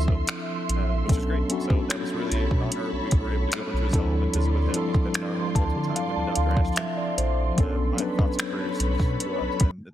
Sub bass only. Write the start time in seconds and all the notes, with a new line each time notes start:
Already playing: D2
0.69 A#1
1.09 B1
2.31 B1
2.51 B2
2.92 B1
3.12 B1
3.73 B1
3.93 D2
4.34 D2
5.55 D2
5.76 D3
6.16 D2
6.37 D2
7.17 A#1
7.58 B1
8.80 B1
9.00 B2
9.40 B1
9.61 B1